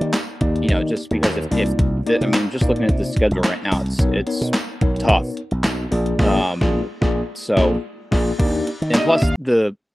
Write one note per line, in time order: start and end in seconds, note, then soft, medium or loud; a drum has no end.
0.00 0.11 D#3 medium
0.00 0.15 A#3 medium
0.00 0.15 D#4 medium
0.00 0.16 G4 medium
0.00 0.16 D5 loud
0.00 closed hi-hat medium
0.14 snare loud
0.14 clap medium
0.14 closed hi-hat medium
0.14 tambourine medium
0.41 0.62 D#2 medium
0.41 1.00 A#3 medium
0.41 1.00 D#4 medium
0.41 1.00 G4 medium
0.41 1.00 D5 medium
0.41 kick medium
0.41 closed hi-hat medium
0.56 closed hi-hat soft
0.69 0.90 D#3 loud
0.69 kick loud
0.69 closed hi-hat medium
0.97 closed hi-hat medium
1.11 1.21 D#2 medium
1.11 closed hi-hat soft
1.24 1.45 D#2 medium
1.24 snare loud
1.24 clap medium
1.24 closed hi-hat medium
1.24 tambourine medium
1.51 1.72 C2 loud
1.51 1.96 A#3 medium
1.51 1.96 D#4 medium
1.51 1.96 F4 medium
1.51 1.96 D5 medium
1.51 open hi-hat medium
1.66 closed hi-hat soft
1.79 2.00 C2 medium
1.79 kick loud
1.79 closed hi-hat loud
2.06 2.36 A#3 medium
2.06 2.36 D#4 medium
2.06 2.36 F4 medium
2.06 2.36 D5 loud
2.06 closed hi-hat medium
2.21 2.31 C3 medium
2.21 closed hi-hat medium
2.34 snare loud
2.34 clap medium
2.34 closed hi-hat medium
2.34 tambourine medium
2.61 2.82 A#2 medium
2.61 3.20 A#3 medium
2.61 3.20 D#4 medium
2.61 3.20 F4 medium
2.61 3.20 D5 loud
2.61 kick medium
2.61 closed hi-hat medium
2.76 closed hi-hat soft
2.89 3.10 C3 loud
2.89 kick loud
2.89 closed hi-hat medium
3.16 kick medium
3.16 closed hi-hat medium
3.31 3.41 C2 medium
3.31 closed hi-hat soft
3.44 snare loud
3.44 clap medium
3.44 closed hi-hat medium
3.44 tambourine medium
3.72 3.93 C2 medium
3.72 open hi-hat medium
3.86 closed hi-hat soft
3.99 4.20 B1 loud
3.99 4.14 B3 medium
3.99 4.14 D#4 medium
3.99 4.14 A#4 medium
3.99 4.15 C#5 loud
3.99 kick loud
3.99 closed hi-hat loud
4.26 4.56 B3 medium
4.26 4.56 D#4 medium
4.26 4.56 A#4 medium
4.26 4.56 C#5 medium
4.26 closed hi-hat medium
4.41 4.51 B2 medium
4.41 closed hi-hat medium
4.54 snare loud
4.54 clap medium
4.54 closed hi-hat medium
4.54 tambourine medium
4.81 5.02 B1 medium
4.81 5.40 B3 medium
4.81 5.40 D#4 medium
4.81 5.40 A#4 medium
4.81 5.40 C#5 medium
4.81 kick medium
4.81 closed hi-hat medium
4.96 closed hi-hat soft
5.09 5.30 B2 loud
5.09 kick loud
5.09 closed hi-hat medium
5.37 closed hi-hat medium
5.51 5.61 B1 medium
5.51 closed hi-hat soft
5.64 5.85 B1 medium
5.64 snare loud
5.64 clap medium
5.64 closed hi-hat medium
5.64 tambourine medium
5.91 6.13 A#1 loud
5.91 6.18 A#3 medium
5.91 6.18 F4 medium
5.91 6.18 G#4 medium
5.91 6.19 D5 medium
5.91 open hi-hat medium
6.06 closed hi-hat soft
6.19 6.38 A#1 loud
6.19 6.38 A#3 loud
6.19 6.38 F4 loud
6.19 6.38 G#4 loud
6.19 6.39 D5 loud
6.19 kick loud
6.19 snare loud
6.19 crash medium
6.61 6.80 A#1 medium
6.61 6.80 A#3 medium
6.61 6.80 F4 loud
6.61 6.80 G#4 loud
6.61 6.80 D5 medium
6.61 kick loud
6.61 snare loud
7.01 7.21 A#1 loud
7.01 7.21 A#3 loud
7.01 7.21 F4 loud
7.01 7.21 G#4 loud
7.01 7.21 D5 loud
7.01 kick loud
7.01 snare loud
7.56 7.76 A#1 loud
7.56 7.76 A#3 loud
7.56 7.76 F4 loud
7.56 7.76 G#4 loud
7.56 7.76 D5 medium
7.56 kick loud
7.56 snare loud
8.11 8.31 A#1 loud
8.11 8.31 A#3 medium
8.11 8.31 F4 loud
8.11 8.31 G#4 loud
8.11 8.31 D5 loud
8.11 kick loud
8.11 snare loud
8.11 crash medium
8.39 8.60 D#2 loud
8.39 8.68 A#3 loud
8.39 8.68 D4 medium
8.39 8.69 D#4 medium
8.39 8.69 G4 medium
8.39 8.69 D5 loud
8.39 kick loud
8.39 closed hi-hat loud
8.39 crash loud
8.67 closed hi-hat medium
8.82 8.91 D#3 loud
8.82 closed hi-hat medium
8.94 9.36 A#3 medium
8.94 9.36 D4 medium
8.94 9.36 D#4 medium
8.94 9.36 G4 medium
8.94 9.36 D5 medium
8.94 9.15 D#5 medium
8.94 snare loud
8.94 clap loud
8.94 closed hi-hat medium
8.94 tambourine medium
9.16 9.24 E5 medium
9.22 9.36 D#2 loud
9.22 9.36 F5 loud
9.22 kick loud
9.22 closed hi-hat medium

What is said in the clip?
you know, just because if if the, I mean, just looking at the schedule right now, it's it's tough. Um, mm-hmm. so, and plus the